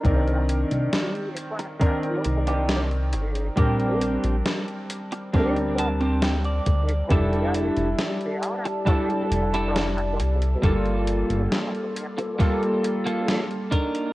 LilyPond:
<<
  \new Staff \with { instrumentName = "Ambient pad" } { \time 4/4 \key g \dorian \tempo 4 = 68 << { r1 | r1 | <g' d'' a''>1 | a'2.~ a'8 <bes d'''>8 | } \\ { r1 | r1 | e''2 r2 | r1 | } >> }
  \new Staff \with { instrumentName = "Clean electric guitar" } { \time 4/4 \key g \dorian << { r1 | r2 r8 a''8 g''16 d''8. | r1 | r1 | } \\ { <d' ees' bes'>4 r4 <d' ees' bes'>16 r8 <d' ees' g'>16 r4 | <c' d' g'>4 r4 <c' d' g'>16 r8 <c' d' g'>16 r4 | <d' e' g' a'>4 r4 <d' e' g' a'>16 r8 <d' e' g' a'>16 r4 | <bes f' a'>4 r4 <bes f' a'>16 r8 <bes f' a'>16 r8 <d' ees' bes'>8 | } >> }
  \new Staff \with { instrumentName = "Electric grand piano" } { \time 4/4 \key g \dorian <ees c' bes' d''>2 <ees c' bes' d''>2 | <g c' d' bes'>2 <g c' d' bes'>2 | <g d' e' a'>2 <g d' e' a'>2 | <g bes f' a'>2 <g bes f' a'>4. r8 | }
  \new Staff \with { instrumentName = "Analog synth bass" } { \clef bass \time 4/4 \key g \dorian c,8. c,16 r4. c,4 g,,8 | bes,,8. bes,,16 r4 d,4. d,8 | f,,8. f,,16 r4. f,,4 c,8 | g,,8. g,,16 r2. | }
  \new DrumStaff \with { instrumentName = "Drums" } \drummode { \time 4/4 <hh bd>16 hh16 hh16 hh16 <hh sn>16 hh16 hh16 hh16 <hh bd>16 hh16 hh16 hh16 <hh sn>16 hh16 hh16 hh16 | <hh bd>16 hh16 hh16 hh16 <hh sn>16 hh16 hh16 hh16 <hh bd sn>16 hh16 hh16 hh16 <hh sn>16 hh16 <hh bd>16 hh16 | <hh bd>16 hh16 hh16 hh16 <hh sn>16 hh16 hh16 hh16 <hh bd>16 hh16 hh16 hh16 <hh sn>16 hh16 hh16 hh16 | <hh bd>16 hh16 hh16 hh16 <hh sn>16 hh16 hh16 hh16 <hh bd sn>16 hh16 hh16 hh16 <hh sn>16 hh16 <hh bd>16 hh16 | }
>>